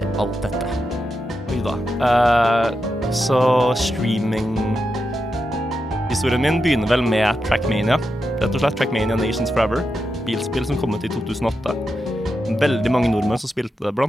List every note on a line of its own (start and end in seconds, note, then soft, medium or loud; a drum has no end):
0.00 0.67 G1 medium
0.00 0.69 G2 medium
0.00 0.49 F3 soft
0.00 0.49 B3 soft
0.00 0.14 D4 soft
0.00 0.49 E4 medium
0.00 0.13 A4 medium
0.00 0.13 B4 soft
0.00 0.14 D5 medium
0.13 0.68 F3 soft
0.13 0.68 A3 soft
0.13 0.68 B3 soft
0.13 0.69 E4 medium
0.13 0.50 A4 medium
0.13 0.50 B4 medium
0.13 0.49 E5 medium
0.13 closed hi-hat soft
0.33 closed hi-hat soft
0.52 0.87 F3 medium
0.52 0.87 B3 medium
0.52 0.87 E4 medium
0.52 0.72 F4 medium
0.52 0.72 B4 medium
0.52 0.72 D5 medium
0.52 0.71 F5 medium
0.52 kick soft
0.52 closed hi-hat soft
0.71 0.89 D2 medium
0.71 1.46 D3 soft
0.71 0.88 F3 soft
0.71 0.88 A3 soft
0.71 0.89 B3 soft
0.71 0.89 E4 soft
0.71 kick medium
0.71 cross-stick medium
0.71 closed hi-hat medium
0.90 1.26 D2 medium
0.90 1.45 F3 medium
0.90 1.45 B3 medium
0.90 1.45 E4 medium
0.90 closed hi-hat soft
1.10 closed hi-hat soft
1.29 1.47 G1 medium
1.29 kick soft
1.29 cross-stick medium
1.29 closed hi-hat soft
1.48 2.21 F#1 medium
1.48 2.23 F#3 medium
1.48 1.83 A#3 soft
1.48 1.84 D#4 medium
1.48 1.84 G#4 medium
1.48 kick medium
1.48 closed hi-hat medium
1.67 2.22 G#3 soft
1.67 2.22 A#3 soft
1.67 2.22 D#4 soft
1.67 closed hi-hat soft
1.86 2.24 A#3 medium
1.86 2.24 D#4 medium
1.86 2.25 G#4 medium
1.86 cross-stick medium
1.86 closed hi-hat soft
2.06 kick soft
2.06 closed hi-hat soft
2.24 2.43 C#2 medium
2.24 2.99 C#3 medium
2.24 kick medium
2.24 closed hi-hat soft
2.44 2.80 C#2 medium
2.44 2.79 A#3 medium
2.44 2.79 D#4 medium
2.44 2.79 G#4 medium
2.44 closed hi-hat soft
2.63 2.80 G#3 soft
2.63 2.81 A#3 soft
2.63 2.81 D#4 soft
2.63 cross-stick medium
2.63 closed hi-hat soft
2.82 3.00 F#1 medium
2.82 3.37 G#3 medium
2.82 3.37 C#4 medium
2.82 3.01 C#4 soft
2.82 3.37 D#4 medium
2.82 3.02 G#4 soft
2.82 3.02 A#4 soft
2.82 3.02 C#5 medium
2.82 kick soft
2.82 closed hi-hat soft
3.01 3.75 A#1 medium
3.01 3.76 A#2 medium
3.01 3.56 G#3 soft
3.01 3.57 C#4 soft
3.01 3.57 D#4 soft
3.01 3.21 F4 soft
3.01 3.21 C5 soft
3.01 3.21 C#5 medium
3.01 3.21 F5 medium
3.01 kick medium
3.01 cross-stick medium
3.01 closed hi-hat medium
3.21 3.57 G4 medium
3.21 3.57 G5 medium
3.21 closed hi-hat soft
3.40 3.77 G#3 medium
3.40 3.77 C#4 soft
3.40 3.77 D#4 medium
3.40 closed hi-hat soft
3.60 3.71 G#4 medium
3.60 3.71 D#5 medium
3.60 3.71 F5 medium
3.60 3.71 G#5 medium
3.60 kick soft
3.60 closed hi-hat soft
3.78 3.97 D#2 medium
3.78 4.54 D#3 medium
3.78 4.04 F3 soft
3.78 3.95 G3 soft
3.78 4.05 G3 soft
3.78 3.95 C#4 medium
3.78 4.05 C#4 soft
3.78 3.95 F4 medium
3.78 kick medium
3.78 cross-stick medium
3.78 closed hi-hat medium
3.97 4.33 A#1 medium
3.97 4.52 G3 medium
3.97 4.53 C#4 medium
3.97 4.53 F4 medium
3.97 closed hi-hat soft
4.17 closed hi-hat soft
4.36 4.54 D#2 medium
4.36 kick soft
4.36 cross-stick medium
4.36 closed hi-hat soft
4.56 5.29 G#1 medium
4.56 5.31 G#3 medium
4.56 5.49 A#3 soft
4.56 4.91 C4 soft
4.56 5.50 C4 soft
4.56 4.91 G4 soft
4.56 4.92 A#4 medium
4.56 4.75 G5 medium
4.56 kick medium
4.56 closed hi-hat medium
4.76 4.94 G#5 medium
4.76 closed hi-hat soft
4.94 5.49 C4 medium
4.94 5.49 G4 medium
4.94 5.49 A#4 medium
4.94 5.13 G5 medium
4.94 cross-stick medium
4.94 closed hi-hat soft
5.13 5.32 E5 medium
5.13 kick soft
5.13 closed hi-hat soft
5.32 5.50 D#2 medium
5.32 6.08 D#3 medium
5.32 5.52 F5 medium
5.32 kick medium
5.32 closed hi-hat medium
5.51 5.88 D#2 medium
5.51 5.69 G3 soft
5.51 5.68 A#3 soft
5.51 5.69 C4 soft
5.51 5.87 C4 medium
5.51 5.88 G4 medium
5.51 5.88 A#4 medium
5.51 5.70 G#5 medium
5.51 closed hi-hat soft
5.71 5.90 A#5 medium
5.71 cross-stick medium
5.71 closed hi-hat soft
5.90 6.08 G#1 medium
5.90 6.45 D#4 medium
5.90 6.46 A4 medium
5.90 6.09 G5 medium
5.90 kick soft
5.90 closed hi-hat soft
6.07 6.82 F1 medium
6.07 6.85 F3 soft
6.07 6.09 G#5 medium
6.07 kick medium
6.07 cross-stick medium
6.07 closed hi-hat medium
6.12 6.29 A5 medium
6.29 7.05 A3 soft
6.29 7.05 D#4 soft
6.29 6.48 F#5 medium
6.29 closed hi-hat soft
6.48 6.86 D#4 medium
6.48 6.86 F#4 medium
6.48 6.86 A4 medium
6.48 6.67 F5 medium
6.48 closed hi-hat soft
6.67 6.86 E5 medium
6.67 kick soft
6.67 closed hi-hat soft
6.86 7.04 C2 medium
6.86 7.61 C3 medium
6.86 7.06 D#5 medium
6.86 kick medium
6.86 cross-stick medium
6.86 closed hi-hat medium
7.05 7.41 C2 medium
7.05 7.23 F#3 soft
7.05 7.23 A3 soft
7.05 7.60 D#4 medium
7.05 7.23 D#4 soft
7.05 7.60 F#4 medium
7.05 7.25 F#4 soft
7.05 7.60 A4 medium
7.05 closed hi-hat soft
7.25 7.45 A4 soft
7.25 closed hi-hat soft
7.40 7.62 F1 medium
7.40 7.43 B4 medium
7.40 kick soft
7.44 7.63 C5 medium
7.44 cross-stick medium
7.44 closed hi-hat soft
7.63 8.36 A#1 medium
7.63 7.89 C#3 soft
7.63 7.89 G#3 soft
7.63 8.38 A#3 medium
7.63 8.02 C#4 medium
7.63 8.02 G#4 medium
7.63 8.02 C5 medium
7.63 7.83 C#5 medium
7.63 kick medium
7.63 closed hi-hat medium
7.83 8.02 A#4 medium
7.83 closed hi-hat soft
8.02 8.21 G#4 medium
8.02 cross-stick medium
8.02 closed hi-hat soft
8.21 8.76 B3 medium
8.21 8.76 F4 medium
8.21 8.40 C5 medium
8.21 kick soft
8.21 closed hi-hat soft
8.40 8.58 G1 medium
8.40 9.13 F3 soft
8.40 9.16 G3 medium
8.40 9.14 B3 soft
8.40 8.60 B4 medium
8.40 kick medium
8.40 closed hi-hat medium
8.59 8.95 D2 medium
8.59 8.79 D4 soft
8.59 closed hi-hat soft
8.79 9.14 B3 medium
8.79 9.15 F4 medium
8.79 8.98 F4 medium
8.79 9.15 G#4 medium
8.79 cross-stick medium
8.79 closed hi-hat soft
8.98 9.16 G1 medium
8.98 9.17 A4 medium
8.98 kick soft
8.98 closed hi-hat soft
9.17 9.90 C2 medium
9.17 9.92 C3 medium
9.17 9.72 D#3 soft
9.17 9.73 F#3 soft
9.17 9.56 A#3 medium
9.17 9.73 A#3 soft
9.17 9.56 D#4 medium
9.17 9.56 F#4 medium
9.17 9.37 A#4 medium
9.17 kick medium
9.17 cross-stick medium
9.17 closed hi-hat soft
9.37 9.48 D#5 medium
9.37 closed hi-hat soft
9.56 closed hi-hat soft
9.75 10.30 A#3 medium
9.75 10.30 E4 medium
9.75 10.31 G#4 medium
9.75 kick soft
9.75 closed hi-hat soft
9.94 10.12 C2 medium
9.94 10.70 C3 medium
9.94 10.67 E3 soft
9.94 10.68 A#3 soft
9.94 10.67 G#4 soft
9.94 kick medium
9.94 cross-stick medium
9.94 closed hi-hat soft
10.14 10.49 G2 medium
10.14 closed hi-hat soft
10.33 10.68 A#3 medium
10.33 10.68 E4 soft
10.33 10.68 G#4 medium
10.33 closed hi-hat soft
10.52 10.70 C2 medium
10.52 kick soft
10.52 cross-stick medium
10.52 closed hi-hat soft
10.71 11.25 F2 medium
10.71 11.46 F3 soft
10.71 10.96 G#3 medium
10.71 10.96 D#4 soft
10.71 10.96 G4 medium
10.71 kick medium
10.71 closed hi-hat medium
10.91 11.43 A#5 medium
10.91 closed hi-hat soft
11.09 11.48 G#3 soft
11.09 11.48 D#4 soft
11.09 11.48 G4 medium
11.09 cross-stick medium
11.09 closed hi-hat soft
11.29 11.47 C2 medium
11.29 kick soft
11.29 closed hi-hat soft
11.48 11.84 C2 medium
11.48 12.23 C3 medium
11.48 kick medium
11.48 closed hi-hat soft
11.67 12.03 G#3 medium
11.67 12.03 D#4 medium
11.67 12.03 G4 medium
11.67 11.88 C#5 medium
11.67 closed hi-hat soft
11.86 12.22 D#2 medium
11.86 12.07 C5 medium
11.86 cross-stick medium
11.86 closed hi-hat soft
12.05 12.60 F#3 medium
12.05 12.61 C4 medium
12.05 12.26 A#4 medium
12.05 kick soft
12.05 closed hi-hat soft
12.25 13.00 G#2 medium
12.25 12.79 G#2 medium
12.25 kick medium
12.25 cross-stick medium
12.25 closed hi-hat medium
12.29 12.46 C5 medium
12.45 12.64 C#5 medium
12.45 closed hi-hat soft
12.64 13.02 F#3 medium
12.64 13.02 A3 soft
12.64 13.03 C4 medium
12.64 12.84 D#5 medium
12.64 closed hi-hat soft
12.83 13.01 D#2 medium
12.83 13.03 E5 medium
12.83 kick soft
12.83 closed hi-hat soft
13.02 13.37 D#2 medium
13.02 13.37 D#3 medium
13.02 kick medium
13.02 cross-stick medium
13.02 closed hi-hat medium
13.06 13.37 F#5 medium
13.22 13.37 F#3 medium
13.22 13.37 A3 medium
13.22 13.37 C4 medium
13.22 closed hi-hat soft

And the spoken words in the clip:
alt dette? Oi da. Uh, så streaming-historien min begynner vel med Trackmania. Rett og slett Trackmania Nations Forever. Bilspill som kom ut i 2008. Veldig mange nordmenn som spilte det, bl.a.